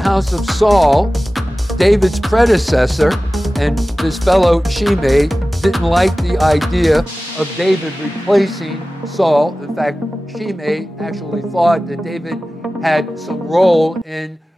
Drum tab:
HH |x-oxx-oxx-oxx-ox|x-oxx-oxx-oxx-ox|x-oxx-oxx-oxx-ox|x-oxx-oxx-oxx-ox|
CP |----x-------x---|----x------xx---|----x-------x---|----x------xx---|
SD |----------------|----------------|----------------|--------------o-|
T2 |-o--------o-oo--|-o--------o----o|-o--------o-oo--|-o--------o----o|
BD |o---o---o---o---|o---o---o---o---|o---o---o---o---|o---o---o---o---|

HH |----------------|----------------|----------------|----------------|
CP |----------------|----------------|----------------|----------------|
SD |----------------|----------------|----------------|----------------|
T2 |----------------|----------------|----------------|----------------|
BD |----------------|----------------|----------------|----------------|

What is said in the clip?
house of Saul, David's predecessor, and this fellow Shimei didn't like the idea of David replacing Saul. In fact, Shimei actually thought that David had some role in